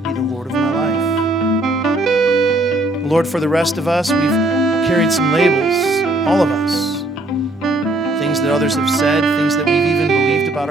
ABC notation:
X:1
M:4/4
L:1/16
Q:1/4=135
K:Am
V:1 name="Alto saxophone"
z4 D2 E8 C2 | D G B8 z6 | z4 D2 E8 C2 | G2 F2 G2 E2 D6 z2 |
z4 D2 E8 C2 | D2 D4 F4 G4 z2 |]
V:2 name="Clean electric guitar"
E C2 z C2 A,2 C2 E2 A,2 C2 | E D2 z D2 B,2 D2 D2 B,2 D2 | E C2 z C2 A,2 C2 C2 A,2 C2 | E B,2 z D2 B,2 D2 D2 B,2 D2 |
z C2 z C2 A,2 C2 C2 A,2 C2 | E D2 z D2 B,2 D2 D2 B,2 D2 |]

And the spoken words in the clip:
be the Lord of my life. Lord, for the rest of us, we've carried some labels, all of us. Things that others have said, things that we've even believed about